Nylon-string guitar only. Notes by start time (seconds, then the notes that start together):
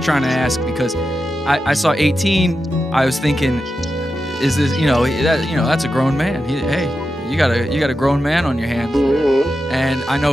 Already playing: C#5
0.43 B4
0.94 B4
1.50 A4
1.85 B4
2.01 C#5
2.36 C#5
2.72 C#5
3.27 B4
3.78 B4
4.33 A4
4.69 B4
5.21 A4
5.56 C#5
6.11 B4
6.62 B4
7.17 A4
7.52 B4
7.68 C#5
8.04 D5
8.39 C#5
8.94 B4
9.45 B4
10.00 G#4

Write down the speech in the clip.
trying to ask because i, I saw 18 i was thinking is this you know that you know that's a grown man he, hey you got a you got a grown man on your hands hmm and i know